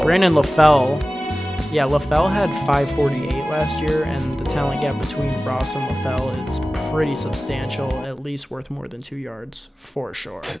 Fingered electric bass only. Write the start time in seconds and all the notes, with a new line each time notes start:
Already playing: G#1
0.31 G#2
0.60 G#1
0.73 G#2
1.30 F#2
1.59 G#2
1.89 C#2
2.04 C2
2.17 C#2
2.61 C#3
2.90 C#2
3.03 C#3
3.61 D#2
4.05 E2
4.18 F#1
4.33 G1
4.46 G#1
4.91 G#2
5.20 G#1
5.32 G#2
5.90 F#2
6.18 G#2
6.48 C#2
6.63 G1
6.76 G#1
7.20 G#2
7.49 G#1
7.62 G#2